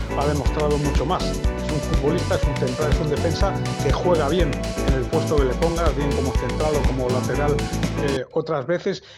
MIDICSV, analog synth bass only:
0, 0, Header, 1, 2, 480
1, 0, Start_track
1, 0, Key_signature, 2, "minor"
1, 0, Tempo, 491803
1, 447, Time_signature, 4, 2, 24, 8
1, 7972, End_track
2, 0, Start_track
2, 0, Title_t, "Analog synth bass"
2, 0, Program_c, 0, 38
2, 0, Note_on_c, 0, 33, 96
2, 210, Note_on_c, 0, 40, 102
2, 224, Note_off_c, 0, 33, 0
2, 382, Note_off_c, 0, 40, 0
2, 447, Note_on_c, 0, 35, 104
2, 754, Note_off_c, 0, 35, 0
2, 822, Note_on_c, 0, 35, 86
2, 1115, Note_off_c, 0, 35, 0
2, 1170, Note_on_c, 0, 30, 98
2, 1342, Note_off_c, 0, 30, 0
2, 1410, Note_on_c, 0, 35, 93
2, 1716, Note_off_c, 0, 35, 0
2, 1779, Note_on_c, 0, 35, 91
2, 2129, Note_on_c, 0, 30, 101
2, 2143, Note_off_c, 0, 35, 0
2, 2301, Note_off_c, 0, 30, 0
2, 2373, Note_on_c, 0, 35, 103
2, 2677, Note_off_c, 0, 35, 0
2, 2742, Note_on_c, 0, 35, 85
2, 3035, Note_off_c, 0, 35, 0
2, 3087, Note_on_c, 0, 30, 100
2, 3260, Note_off_c, 0, 30, 0
2, 3327, Note_on_c, 0, 35, 94
2, 3634, Note_off_c, 0, 35, 0
2, 3701, Note_on_c, 0, 35, 98
2, 4048, Note_on_c, 0, 30, 97
2, 4063, Note_off_c, 0, 35, 0
2, 4221, Note_off_c, 0, 30, 0
2, 4295, Note_on_c, 0, 33, 103
2, 4598, Note_off_c, 0, 33, 0
2, 4659, Note_on_c, 0, 33, 89
2, 4954, Note_off_c, 0, 33, 0
2, 5005, Note_on_c, 0, 45, 99
2, 5180, Note_off_c, 0, 45, 0
2, 5249, Note_on_c, 0, 33, 96
2, 5555, Note_off_c, 0, 33, 0
2, 5621, Note_on_c, 0, 33, 94
2, 5965, Note_on_c, 0, 40, 101
2, 5979, Note_off_c, 0, 33, 0
2, 6139, Note_off_c, 0, 40, 0
2, 6198, Note_on_c, 0, 33, 109
2, 6509, Note_off_c, 0, 33, 0
2, 6575, Note_on_c, 0, 33, 84
2, 6871, Note_off_c, 0, 33, 0
2, 6924, Note_on_c, 0, 45, 100
2, 7099, Note_off_c, 0, 45, 0
2, 7164, Note_on_c, 0, 33, 97
2, 7472, Note_off_c, 0, 33, 0
2, 7536, Note_on_c, 0, 33, 93
2, 7886, Note_on_c, 0, 40, 102
2, 7901, Note_off_c, 0, 33, 0
2, 7972, Note_off_c, 0, 40, 0
2, 7972, End_track
0, 0, End_of_file